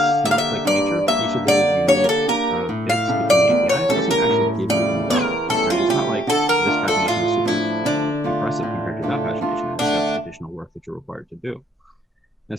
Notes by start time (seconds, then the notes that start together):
Already playing: D3 F5
0.25 A#3 D4 G4 E5
0.31 F5
0.38 E5
0.65 G2 D5
1.07 A#3 D4 G4 E5
1.47 D3 D5
1.87 A#3 D4 G4 C#5
2.04 A#4
2.09 A4
2.28 A#3 D4 G4 A#4
2.69 A2
2.90 F5
3.08 C#3 G3 A3
3.30 D5
3.49 E2
3.69 C#5
3.89 G3 A3 C#4 A4
4.11 A#4
4.29 A2
4.69 C#3 G3 A3 D5
5.10 E2 A#4
5.49 G3 A3 C#4 A4
5.70 F4
5.88 G3 A3 C#4 G4
6.27 D3 A4
6.49 A#4
6.66 A3 D4 F4
6.88 A4
7.06 A2 F4
7.45 F3 A3 D4 E4
7.85 D3 D4
8.24 A3 D4 F4
8.63 A2
9.03 A3 D4 F4
9.41 A3 D4 F4
9.79 D3 A3 D4